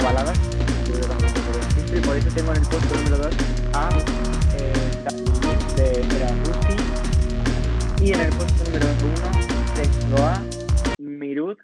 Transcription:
Already playing: A#1 A#3 F4 D5
0.01 A#3 F4 A#4, snare, closed hi-hat, shaker
0.09 kick, closed hi-hat
0.18 snare, closed hi-hat, shaker
0.26 shaker
0.35 A#1, kick, closed hi-hat, shaker
0.43 closed hi-hat, shaker
0.52 A#1, closed hi-hat
0.60 snare
0.69 snare, closed hi-hat, shaker
0.86 closed hi-hat
0.94 shaker
1.03 closed hi-hat, shaker
1.11 snare, closed hi-hat
1.20 A#3 F4 A#4, kick, closed hi-hat, shaker
1.28 shaker
1.36 A#1, snare, closed hi-hat, shaker
1.45 closed hi-hat
1.54 closed hi-hat, shaker
1.62 snare, shaker
1.70 kick, closed hi-hat, shaker
1.79 closed hi-hat, shaker
1.87 closed hi-hat
1.96 snare
2.04 snare, closed hi-hat, shaker
2.21 A#1, kick, closed hi-hat
2.30 shaker
2.38 closed hi-hat, shaker
2.47 closed hi-hat
2.55 kick, closed hi-hat, shaker
2.64 shaker
2.72 snare, closed hi-hat, shaker
2.81 kick, snare, closed hi-hat
2.89 A#3 F4 A#4, closed hi-hat, shaker
2.95 snare, shaker
3.06 D#1 A#3 F#4 D#5, kick, closed hi-hat, shaker
3.15 closed hi-hat, shaker
3.23 D#1, closed hi-hat
3.32 snare
3.40 snare, closed hi-hat, shaker
3.57 closed hi-hat
3.74 closed hi-hat, shaker
3.82 snare, closed hi-hat
3.91 D#4 A#4 D#5, kick, closed hi-hat, shaker
3.99 shaker
4.08 D#1, snare, closed hi-hat, shaker
4.16 closed hi-hat
4.25 closed hi-hat, shaker
4.33 snare, shaker
4.42 kick, closed hi-hat, shaker
4.50 closed hi-hat, shaker
4.59 closed hi-hat
4.76 snare, closed hi-hat, shaker
4.93 closed hi-hat
5.09 closed hi-hat, shaker
5.18 closed hi-hat
5.26 D#1, kick, closed hi-hat, shaker
5.35 shaker
5.43 D#4 A#4 D#5, snare, closed hi-hat, shaker
5.52 kick, closed hi-hat
5.60 snare, closed hi-hat, shaker
5.69 shaker
5.77 D#1, kick, closed hi-hat, shaker
5.86 closed hi-hat, shaker
5.94 D#1, closed hi-hat
6.03 snare
6.11 snare, closed hi-hat, shaker
6.28 closed hi-hat
6.45 closed hi-hat, shaker
6.54 snare, closed hi-hat
6.62 D#4 A#4 D#5, kick, closed hi-hat, shaker
6.71 shaker
6.79 D#1, snare, closed hi-hat, shaker
6.88 closed hi-hat
6.96 closed hi-hat, shaker
7.04 snare, shaker
7.13 kick, closed hi-hat, shaker
7.21 closed hi-hat, shaker
7.30 closed hi-hat
7.47 snare, closed hi-hat, shaker
7.64 A#1, closed hi-hat
7.81 closed hi-hat, shaker
7.89 closed hi-hat
7.98 kick, closed hi-hat, shaker
8.06 shaker
8.15 D#4 A#4 D#5, snare, closed hi-hat, shaker
8.23 kick, closed hi-hat
8.32 D#2, snare, closed hi-hat, shaker
8.40 shaker
8.49 A#1 F4 D5, kick, closed hi-hat, shaker
8.57 closed hi-hat, shaker
8.65 A#1, closed hi-hat
8.74 snare
8.82 snare, closed hi-hat, shaker
8.99 closed hi-hat
9.16 closed hi-hat, shaker
9.25 snare, closed hi-hat
9.33 A#3 F4 A#4, kick, closed hi-hat, shaker
9.42 shaker
9.50 A#1, snare, closed hi-hat, shaker
9.59 closed hi-hat
9.67 closed hi-hat, shaker
9.76 snare, shaker
9.84 kick, closed hi-hat, shaker
9.93 closed hi-hat, shaker
10.01 closed hi-hat
10.18 snare, closed hi-hat, shaker
10.35 closed hi-hat
10.52 closed hi-hat, shaker
10.60 closed hi-hat
10.69 A#1, kick, closed hi-hat, shaker
10.77 shaker
10.86 A#3 F4 A#4, snare, closed hi-hat, shaker

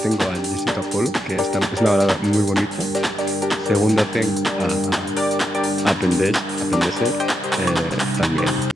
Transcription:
Already playing: G3 D4 G4 A#4 C5 G5
0.11 snare, closed hi-hat
0.20 kick, snare, clap, closed hi-hat
0.35 snare, closed hi-hat
0.44 closed hi-hat, open hi-hat
0.59 closed hi-hat
0.68 D4 G4 A#4 D5, kick, clap, closed hi-hat
0.82 snare, closed hi-hat
0.91 closed hi-hat, open hi-hat
1.06 closed hi-hat
1.15 kick, snare, clap, closed hi-hat
1.29 closed hi-hat
1.38 D4 G4 A#4 D5, closed hi-hat, open hi-hat
1.53 snare, closed hi-hat
1.62 kick, clap, closed hi-hat
1.77 D4 G4 A#4 D5, closed hi-hat
1.86 closed hi-hat, open hi-hat
2.00 snare, closed hi-hat
2.09 kick, snare, clap, closed hi-hat
2.24 snare, closed hi-hat
2.33 closed hi-hat, open hi-hat
2.48 closed hi-hat
2.57 kick, clap, closed hi-hat
2.71 snare, open hi-hat
2.80 closed hi-hat, open hi-hat
2.95 D4 G4 A#4 D5, snare, closed hi-hat
3.04 kick, snare, clap, closed hi-hat
3.18 D4 G4 A#4 D5, snare, closed hi-hat
3.27 closed hi-hat, open hi-hat
3.42 D4 G4 A#4 D5, closed hi-hat
3.51 kick, clap, closed hi-hat
3.66 D4 G4 A#4 D5, closed hi-hat
3.75 closed hi-hat, open hi-hat
3.89 snare, closed hi-hat
3.98 kick, snare, clap, closed hi-hat
4.13 snare, closed hi-hat
4.22 closed hi-hat, open hi-hat
4.37 closed hi-hat
4.46 D4 G4 A#4 D5, kick, clap, closed hi-hat
4.60 snare, closed hi-hat
4.69 closed hi-hat, open hi-hat
4.84 closed hi-hat
4.92 kick, snare, clap, closed hi-hat
5.07 closed hi-hat
5.17 D4 G4 A#4 D5, closed hi-hat, open hi-hat
5.31 snare, closed hi-hat
5.40 kick, clap, closed hi-hat
5.55 D4 G4 A#4 D5, closed hi-hat
5.64 closed hi-hat, open hi-hat
5.78 snare, closed hi-hat
5.87 kick, snare, clap, closed hi-hat
6.02 snare, closed hi-hat
6.11 closed hi-hat, open hi-hat
6.25 closed hi-hat
6.34 kick, clap, closed hi-hat
6.49 snare, open hi-hat
6.58 closed hi-hat, open hi-hat
6.73 D4 G4 A#4 D5, snare, closed hi-hat
6.82 kick, snare, clap, closed hi-hat
6.96 D4 G4 A#4 D5, snare, closed hi-hat
7.05 closed hi-hat, open hi-hat
7.20 G4 C5 D#5 G5, closed hi-hat
7.29 C3 G3 D#4, kick, clap, closed hi-hat, riser
7.44 G4 C5 D#5 G5, closed hi-hat
7.53 clap, closed hi-hat, open hi-hat
7.67 snare, closed hi-hat, high woodblock
7.76 kick, snare, clap, closed hi-hat
7.82 C5
7.91 snare, closed hi-hat
8.00 clap, closed hi-hat, open hi-hat
8.14 closed hi-hat
8.23 kick, clap, closed hi-hat
8.38 G4 C5 D#5 G5, snare, closed hi-hat, high woodblock
8.47 clap, closed hi-hat, open hi-hat
8.62 closed hi-hat

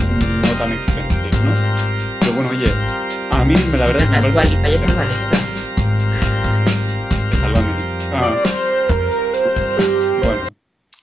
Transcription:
Already playing: G3 C4 F4 A#4
0.00 F1
0.21 F1 D5, kick, closed hi-hat
0.43 D#5, snare, closed hi-hat
0.66 closed hi-hat
0.88 F1 F5, kick, closed hi-hat
1.10 F2 G5, kick, closed hi-hat
1.30 G#1 G3 C4 F4, kick, closed hi-hat
1.34 A#4
1.55 closed hi-hat
1.77 closed hi-hat
1.99 closed hi-hat
2.22 snare, closed hi-hat
2.44 closed hi-hat
2.66 G#1, kick, closed hi-hat
2.88 closed hi-hat
3.10 closed hi-hat
3.33 C2, kick, closed hi-hat
3.55 snare, closed hi-hat
3.77 closed hi-hat
3.99 G#1, kick, closed hi-hat
4.21 closed hi-hat
4.44 F1, kick, closed hi-hat
4.66 closed hi-hat
4.88 G#1, kick, closed hi-hat
5.11 snare, closed hi-hat
5.33 snare, closed hi-hat
5.56 snare, closed hi-hat
5.77 G#1, kick, closed hi-hat
6.00 closed hi-hat
6.22 G#1, kick, snare, closed hi-hat
6.44 G#1, kick, closed hi-hat
6.67 snare, closed hi-hat
6.89 closed hi-hat
7.11 G#1, kick, snare, closed hi-hat
7.33 C2, kick, closed hi-hat
7.54 F2 G3 C4 F4, kick, closed hi-hat
7.58 A#4
7.78 closed hi-hat
8.00 closed hi-hat
8.22 D5, closed hi-hat
8.44 C5, snare, closed hi-hat
8.67 closed hi-hat
8.89 F2 A#4, kick, closed hi-hat
9.11 closed hi-hat
9.33 C5, closed hi-hat
9.56 G2, kick, closed hi-hat
9.77 G4, snare, closed hi-hat
10.01 closed hi-hat
10.22 F2 C5, kick, closed hi-hat
10.45 closed hi-hat

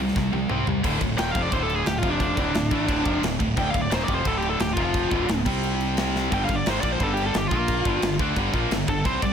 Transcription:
0.00 C2 C3 G3
0.08 snare
0.16 C2 C3 G3, kick, snare
0.33 C2 C3 G3, high tom
0.49 C2 C3 G3 C4, mid tom
0.67 C2 C3 G3, floor tom
0.83 D1 D2 A2 D3, kick, crash
1.00 D1 D2 A2, kick, crash
1.17 D#1 D#2 A#2 D#3 G5, snare, crash
1.31 F1 F2 C3 F5, kick, crash
1.36 F3
1.42 D5
1.51 D1 D2 A2 D3 C5, kick, crash
1.63 A4
1.70 crash
1.75 G#4
1.84 D1 D2 A2 G4, snare, crash
1.98 F2 C3 F4
2.03 F1 F3, kick, crash
2.10 D4
2.20 D4, kick, crash
2.35 D1 D2 A2 D3, kick, crash
2.54 D1 D2 A2, snare, crash
2.71 A1 A2 E3 A3, kick, crash
2.87 D1 D2 A2 D3, kick, crash
3.04 F1 F2 C3 F3, kick, crash
3.21 D1 D2 A2, snare, crash
3.39 D1 D2 A2, kick, crash
3.56 D1 D2 A2 D3 G5, kick, crash
3.70 F5
3.74 D1 D2 A2, kick, crash
3.81 D5
3.90 D#1 D#2 A#2 D#3 C5, snare, crash
4.04 D5
4.08 F1 F2 C3 F3, kick, crash
4.15 C5
4.25 D1 D2 A2 D3 A4, kick, crash
4.38 G4, crash
4.49 A4
4.59 D1 D2 A2 G4, snare, crash
4.73 F1 F2 F4, kick, crash
4.77 C3 F3
4.94 kick, crash
5.10 D1 D2 A2 D3, kick, crash
5.27 D1 D2 A2, snare, crash
5.45 C2 C3 G3 C4, kick, crash
5.63 crash
5.80 crash
5.97 snare, crash
6.16 snare
6.31 G1 G2 D3 G3 G5, kick, crash
6.45 F5, crash
6.49 G1 G2 D3, kick
6.56 D5
6.66 G#1 G#2 D#3 G#3 C5, snare, crash
6.81 A#1 A#2 F3 A#3 D5, kick, crash
6.92 C5
6.99 G1 G2 D3 G3 A4, kick, crash
7.13 G4, crash
7.26 A4
7.34 G1 G2 D3 G4, snare, crash
7.48 A#1 A#2 F3 F4, kick, crash
7.52 A#3
7.68 kick, crash
7.85 G1 G2 D3 G3, kick, crash
8.02 G1 G2 D3, snare, crash
8.19 D2 D3 A3 D4, kick, crash
8.36 G1 G2 D3 G3, kick, crash
8.53 A#1 A#2 F3 A#3, kick, crash
8.71 G1 G2 D3, snare, crash
8.88 G1 G2 D3 A4, kick, crash
9.05 C2 C3 G3 C4 C5, kick, crash
9.21 C2 C3 G3 D5, kick, crash

